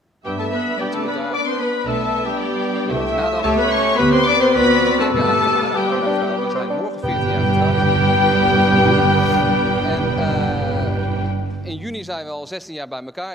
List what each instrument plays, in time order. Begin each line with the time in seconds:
0.25 double bass section G2, cello section G3, bassoon B3, french horn section B3 D4, clarinet D4, oboe G4, flute section G4, violin section G4 G5, viola section E5
0.39 cello section A3, violin section A4 A5, oboe A4, flute section A4
0.52 cello section B3, flute section B4, violin section B4 B5, oboe B4
0.79 cello section G3, bassoon B3, clarinet D4, violin section G4 G5, flute section G4, oboe G4, viola section D5
0.93 cello section A3, flute section A4, violin section A4 A5, oboe A4
1.07 cello section B3, violin section B4 B5, flute section B4, oboe B4
1.33 bassoon B3, clarinet D4, cello section D4, viola section B4, violin section D5 D6, oboe D5, flute section D5
1.47 cello section C4, violin section C5 C6, oboe C5, flute section C5
1.60 cello section B3, violin section B4 B5, flute section B4, oboe B4
1.86 double bass section B1, cello section A3, bassoon B3, clarinet D4, violin section A4 A5, flute section A4, oboe A4, viola section E5
2.26 cello section G3, violin section G4 G5, oboe G4, flute section G4
2.39 viola section D5
2.90 double bass section C2, french horn section A3 E4, bassoon A3, clarinet E4, viola section E5
3.44 double bass section C#2, cello section A3, french horn section A3 G4, bassoon A3, clarinet G4, violin section A4 A5, oboe A4, flute section A4, viola section C#5
3.57 cello section B3, violin section B4 B5, flute section B4, oboe B4
3.70 cello section C#4, violin section C#5 C#6, oboe C#5, flute section C#5
3.97 double bass section D2, cello section B3, bassoon B3, french horn section B3 G4, clarinet G4, viola section B4, violin section B4 B5, oboe B4, flute section B4
4.11 cello section C4, flute section C5, violin section C5 C6, oboe C5
4.26 cello section D4, flute section D5, violin section D5 D6, oboe D5
4.40 cello section C4, flute section C5, oboe C5, violin section C5 C6
4.54 double bass section D2, cello section B3, french horn section C4 F#4, bassoon C4, clarinet F#4, oboe B4, violin section B4 B5, flute section B4, viola section D5
4.98 cello section A3, violin section A4 A5, oboe A4, flute section A4
5.13 timpani G2, double bass section G2, cello section A3, french horn section B3 G4, bassoon B3, clarinet G4, violin section A4 A5, oboe A4, flute section A4, viola section B4
5.75 cello section G3, bassoon B3, french horn section B3 G4, flute section G4, violin section G4 G5, oboe G4, clarinet G4
5.92 bassoon C4
6.07 bassoon D4
6.38 bassoon B3
6.56 bassoon C4
6.70 bassoon D4
7.03 double bass section G1, timpani G2, cello section G3, bassoon B3, french horn section B3 G4, viola section D4 B4, clarinet G4, violin section G4 G5, oboe G5, flute section G5
7.10 timpani G2
7.17 timpani G2
7.23 timpani G2
7.30 timpani G2
7.37 timpani G2
7.43 timpani G2
7.50 timpani G2
7.56 timpani G2
7.63 timpani G2
7.70 timpani G2
7.75 timpani G2
7.82 timpani G2
7.88 timpani G2
7.95 timpani G2
8.01 timpani G2
8.08 timpani G2
8.15 timpani G2
8.21 timpani G2
8.28 timpani G2
8.34 timpani G2
8.41 timpani G2
8.47 timpani G2
8.53 timpani G2
8.60 timpani G2
8.66 timpani G2
8.73 timpani G2
8.80 timpani G2
8.86 timpani G2
8.93 timpani G2
8.99 timpani G2
9.06 timpani G2
9.12 timpani G2
9.19 timpani G2
9.25 timpani G2
9.31 timpani G2
9.37 timpani G2
9.44 timpani G2
9.51 timpani G2
9.57 timpani G2
9.63 timpani G2
9.70 timpani G2
9.77 timpani G2
9.83 timpani G2
9.90 timpani G2
9.96 timpani G2
10.03 timpani G2
10.09 timpani G2
10.17 timpani G2
10.24 timpani G2
10.30 timpani G2
10.36 timpani G2
10.43 timpani G2
10.49 timpani G2
10.55 timpani G2
10.62 timpani G2
10.69 timpani G2
10.75 timpani G2
10.82 timpani G2
10.89 timpani G2
10.95 timpani G2
11.02 timpani G2
11.08 timpani G2
11.15 timpani G2